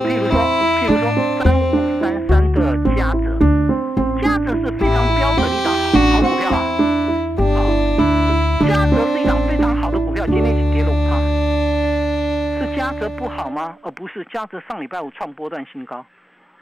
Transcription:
Already playing: A2 C4
0.04 E4
0.31 E2 C4 E4
0.61 E4
0.88 A2 D4
1.17 C4
1.45 E2 C4
1.73 D4
2.01 E4
2.29 D2 F#4
2.57 D4
2.85 A1 C4
3.13 E4
3.40 D2 D4
3.69 C4
3.97 A1 C4
4.25 D4
4.52 E4
4.81 A1 E4 G4
5.09 E4
5.37 E2 C4 G4
5.65 E4
5.93 A1 D4 F#4
6.22 C4 F#4
6.50 E2 C4 E4
6.79 D4
7.08 E4
7.38 G1 D4 G4
7.68 E4
7.98 D2 D4 E4
8.29 E4
8.60 D2 D4
8.92 C4
9.24 A1 C4
9.59 D4
9.92 E4
10.27 D2 D4
10.32 F#4
10.36 A4
10.40 D5

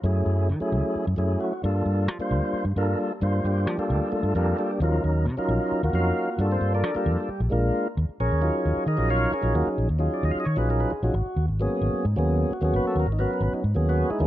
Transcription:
0.03 F#2 F#3 A3 C#4 E4 G#4
0.26 F#2
0.49 D#3
0.60 F#3 A3 C#4 E4 G#4, muted fingered electric bass stroke
0.72 C#2
0.95 muted fingered electric bass stroke
1.07 F#2
1.16 F#2 F#3 A3 C#4 E4 G#4
1.41 F#4
1.63 G2 G3 A#3 D4 F4 A4
1.86 G2
2.08 F3
2.19 G3 A#3 D4 F4 C5, muted fingered electric bass stroke
2.31 D2
2.53 muted fingered electric bass stroke
2.65 G2
2.76 G2 G3 A#3 D4 F4 A4 A#4
3.00 A4
3.22 G2 G3 A#3 D4 F4 C5
3.44 G2 G3 A#3 D4 G4
3.67 F3
3.77 G3 A#3 D4 F4 A4, muted fingered electric bass stroke
3.90 D2
4.12 A3 D4 F4 A4, muted fingered electric bass stroke
4.23 G2
4.35 F2 G3 A#3 D4 F4 G4 A4 A#4
4.58 G3 A#3 D4 G4
4.80 D#2 F3 F#3 A#3 C#4 D#4 F4 A#4
5.04 D#2
5.26 C3
5.37 F#3 C#4 D#4 F4 A#4, muted fingered electric bass stroke
5.48 A#1
5.72 muted fingered electric bass stroke
5.83 D#2 A#3 F4 F#4 A#4
5.93 F2 F#3 C#4 D#4 A#4 F5
6.38 G2 G3 A#3 D4 F4 A4
6.52 C4 C5
6.61 G2
6.74 D4 A4 A#4 D5
6.84 F3
6.95 G3 A#3 D4 F4 G4 A4 A#4, muted fingered electric bass stroke
7.06 F2
7.20 G3 G4
7.29 muted fingered electric bass stroke
7.40 A#1
7.50 A#1 G#3 A#3 D4 F4 A#4
7.97 D#2
8.09 muted fingered electric bass stroke
8.20 A#1 C#4 G#4 A#4 C#5
8.31 D#2
8.41 F#3 C#4 D#4 F4 G#4
8.65 D#2
8.76 muted fingered electric bass stroke
8.86 D#3 D#4 G#4 A#4 D#5
8.97 A#1 F#3 C#4 D#4 F4 A#4
9.10 F4 A#4 C#5 F5
9.32 C#4 G#4 A#4 C#5, muted fingered electric bass stroke
9.42 A#1 F#3 C#4 D#4 F4 G#4
9.55 D#2 A#3 F4 F#4 A#4
9.67 muted fingered electric bass stroke
9.78 A#1
9.89 D#2
9.99 F#3 C#4 D#4 F4 G#4
10.14 D5
10.23 D#2 D#5
10.31 F5, muted fingered electric bass stroke
10.40 D#5
10.45 D#3 C#5
10.56 A#1 F#3 C#4 D#4 F4 G#4 B4
10.70 A#4
10.80 B4
10.90 G#4, muted fingered electric bass stroke
11.03 A#1 F#3 C#4 D#4 F4 F#4 G#4
11.14 G#1
11.26 muted fingered electric bass stroke
11.36 D#2
11.48 G#1
11.60 F#3 A#3 B3 C#4 G#4
11.81 G#1
11.94 muted fingered electric bass stroke
12.05 G#2
12.16 D#2 F#3 A#3 B3 C#4 G#4
12.50 F#4, muted fingered electric bass stroke
12.61 D#2 F#3 A#3 B3 C#4 F#4 G#4
12.73 G#1 B4
12.84 A4, muted fingered electric bass stroke
12.96 D#2
13.00 A#4
13.06 G#1
13.12 D#4
13.18 F#3 B3 C#4 F#4 A#4 B4
13.33 A#4
13.40 G#1 B4
13.53 D#4, muted fingered electric bass stroke
13.64 G#2
13.74 D#2 F#3 A#3 B3 C#4 G#4
13.89 B3 F#4 G#4 B4
14.10 G#3 D#4 E4 G#4, muted fingered electric bass stroke
14.19 D#2 F#3 A#3 B3 C#4 G#4

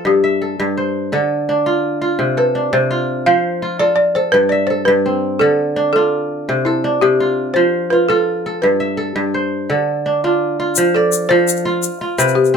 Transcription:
Already playing: F3 F4 A4 C5
0.05 G2 G4
0.24 E5
0.42 A4
0.60 G2
0.77 C5
1.12 D3 A4
1.49 D4
1.66 F4
2.01 F4
2.19 C3
2.37 A4 B4
2.55 D4
2.73 C3 C5
2.91 F4
3.26 F3 C5 F5
3.62 F4
3.79 F4 A4 D5
3.96 D5
4.15 A4 C5
4.32 G2 B4
4.49 D5 E5
4.67 A4 C5
4.85 G2 B4
5.06 C4
5.39 D3 A4
5.76 D4
5.93 D4 F4 A4
6.49 C3
6.65 E4 A4
6.84 D4
7.01 C3 G4
7.20 F4
7.54 F3 C5
7.90 F4 B4
8.09 F4 A4
8.46 A4
8.62 G2 B4
8.80 E5
8.97 A4
9.16 G2
9.34 C5
9.70 D3 A4
10.06 D4
10.24 D4 F4
10.60 F4
10.76 F3, shaker
10.95 A4 D5
11.12 shaker
11.29 F3 A4 C5
11.48 shaker
11.65 F4
11.83 shaker
12.01 F4
12.18 C3 B4, shaker
12.28 shaker
12.35 G4
12.45 shaker
12.54 C4

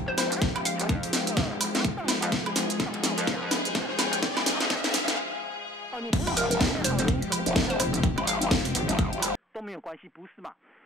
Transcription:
Already playing: G1 F3 G#3 F4 G4 C5, riser
0.08 C5
0.18 C5, snare, open hi-hat, high woodblock, shaker
0.32 closed hi-hat, shaker
0.42 G#1, kick, snare, closed hi-hat, shaker
0.56 D#1, closed hi-hat, high woodblock
0.65 F5, open hi-hat, shaker
0.80 closed hi-hat, shaker
0.89 F2, kick, closed hi-hat, shaker
1.03 open hi-hat
1.13 F1, snare, open hi-hat, shaker
1.27 closed hi-hat, shaker
1.37 kick, snare, closed hi-hat, shaker
1.51 F1
1.61 open hi-hat, high woodblock, shaker
1.75 F1, snare, closed hi-hat, shaker
1.84 kick, closed hi-hat, shaker
2.08 snare, open hi-hat, high woodblock, shaker
2.22 F2, closed hi-hat, shaker
2.32 F1 G#4, kick, snare, closed hi-hat, shaker
2.46 closed hi-hat, high woodblock
2.56 F1, snare, open hi-hat, shaker
2.70 closed hi-hat, shaker
2.80 kick, snare, closed hi-hat, shaker
2.94 F1, closed hi-hat
3.04 snare, open hi-hat, shaker
3.18 F2, closed hi-hat, shaker
3.27 kick, snare, closed hi-hat, shaker
3.37 G5
3.51 D#1, snare, open hi-hat, high woodblock, shaker
3.65 closed hi-hat, shaker
3.75 G1, kick, snare, closed hi-hat, shaker
3.99 snare, open hi-hat, high woodblock, shaker
4.13 closed hi-hat, shaker
4.23 G#1, kick, snare, closed hi-hat, shaker
4.37 D#1, snare, closed hi-hat, high woodblock
4.46 snare, open hi-hat, shaker
4.60 snare, closed hi-hat, shaker
4.70 F2, kick, snare, closed hi-hat, shaker
4.84 snare, open hi-hat
4.94 F1, snare, open hi-hat, shaker
5.08 snare, closed hi-hat, shaker
6.13 F1 F3 G#3 F4 G4, kick, closed hi-hat, crash, impact, shaker
6.27 F1, closed hi-hat, high woodblock
6.37 A#4, open hi-hat, shaker
6.51 A#4, closed hi-hat, shaker
6.61 kick, snare, closed hi-hat, shaker
6.72 F1 C5
6.84 C5, open hi-hat, shaker
6.99 C5, closed hi-hat, shaker
7.08 kick, closed hi-hat, shaker
7.22 closed hi-hat
7.32 open hi-hat, high woodblock, shaker
7.46 F1, closed hi-hat, shaker
7.56 kick, snare, closed hi-hat, shaker
7.70 C5, closed hi-hat
7.80 F1 C5, open hi-hat, high woodblock, shaker
7.94 closed hi-hat, shaker
8.03 kick, closed hi-hat, shaker
8.18 G#1, closed hi-hat, high woodblock
8.27 F5, open hi-hat, shaker
8.41 closed hi-hat, shaker
8.51 F1, kick, snare, closed hi-hat, shaker
8.65 open hi-hat
8.75 G#1, open hi-hat, shaker
8.89 G#1, closed hi-hat, shaker
8.99 kick, closed hi-hat, shaker
9.13 closed hi-hat
9.22 open hi-hat, high woodblock, shaker

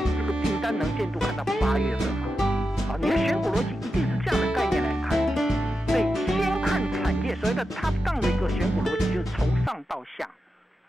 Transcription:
Already playing: A3 C4 D4 F#4
0.05 D2 D3 A3 C4 F#4 A4, brush sweep, kick, snare
0.44 D3 A3 C4 F#4 A4, kick, snare, hi-hat pedal
0.70 A3 C4 D4 F#4
0.82 A1 D3 A3 C4 F#4 A4, brush sweep, kick, snare
1.21 D3 A3 C4 F#4 A4 B4, kick, snare, hi-hat pedal
1.47 E4 A4, snare
1.60 C2 C3 G3 B3 E4 G4, brush sweep, kick, snare
1.99 C3 G3 B3 E4 G4, kick, snare, hi-hat pedal
2.09 D4
2.13 G4
2.25 B3 C4 E4 G4
2.38 G1 C3 G3 B3 E4 G4, brush sweep, kick, snare
2.77 C3 G3 B3 E4 G4, kick, snare, hi-hat pedal
3.02 A3 C#4 E4 G4
3.16 A1 E3 G3 C#4 E4 A4, brush sweep, kick, snare
3.42 snare
3.54 E3 G3 A3 C#4 E4 G4 A4, kick, snare, hi-hat pedal
3.81 snare
3.93 B1 E3 G3 C#4 E4 A4, brush sweep, kick, snare
4.32 C#2 E3 G3 C#4 E4 A4, kick, snare, hi-hat pedal
4.58 E4 G4, snare
4.71 D2 D3 A3 C4 D4 F#4 A4, brush sweep, kick, snare
5.10 D3 A3 C4 E4 F#4 A4, kick, snare, hi-hat pedal
5.27 A3 C#4
5.35 A3 D4, snare
5.49 A1 D3 A3 C4 F#4 A4, brush sweep, kick, snare
5.87 D3 A3 C4 D4 E4 F#4 A4, kick, snare, hi-hat pedal
6.14 D4 F#4, snare
6.27 G1 D3 F#3 B3 D4 G4, brush sweep, kick, snare
6.66 D3 F#3 B3 D4 G4, kick, snare, hi-hat pedal
6.92 G3 B3 D4 F#4, snare
7.05 D2 D3 F#3 B3 D4 G4, brush sweep, kick, snare
7.44 D3 F#3 B3 D4 G4, kick, snare, hi-hat pedal
7.70 snare
7.82 G1 D3 F#3 B3 D4 G4, brush sweep, kick, snare
8.21 F#1 D3 F#3 B3 D4 G4 B4, kick, snare, hi-hat pedal
8.47 G3 A3 B3 D4 F#4, snare
8.60 G1 D3 F#3 B3 D4 G4, brush sweep, kick, snare
8.86 A4, muted upright bass stroke
8.99 A1 D3 F#3 B3 D4 G4, kick, snare, hi-hat pedal
9.25 snare
9.38 B1 E3 B3 D4 G4, brush sweep, kick, snare

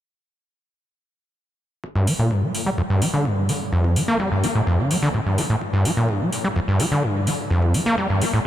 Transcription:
1.84 kick
1.96 G2, kick
2.07 G3, open hi-hat
2.19 A#2
2.31 G2, kick
2.43 G3
2.55 open hi-hat
2.66 G3
2.78 F2, kick
2.90 G2
3.02 G3, open hi-hat
3.14 D3
3.25 G2, kick
3.49 A#3, open hi-hat
3.73 F2, kick
3.84 kick
3.96 G3, open hi-hat
4.08 A#3
4.20 G3, kick
4.32 G2
4.44 A#3, open hi-hat
4.55 A2
4.67 F2, kick
4.79 D3
4.91 G3, open hi-hat
5.03 D3
5.14 A2, kick
5.26 G2
5.38 A#3, open hi-hat
5.50 A2
5.62 kick
5.73 G2, kick
5.85 G3, open hi-hat
5.97 A#2
6.09 G2, kick
6.21 G3
6.33 open hi-hat
6.44 G3
6.56 F2, kick
6.68 G2
6.80 G3, open hi-hat
6.92 D3
7.03 G2, kick
7.27 A#3, open hi-hat
7.51 F2, kick
7.62 kick
7.74 G3, open hi-hat
7.86 A#3
7.98 G3, kick
8.10 G2
8.22 A#3, open hi-hat
8.33 A2

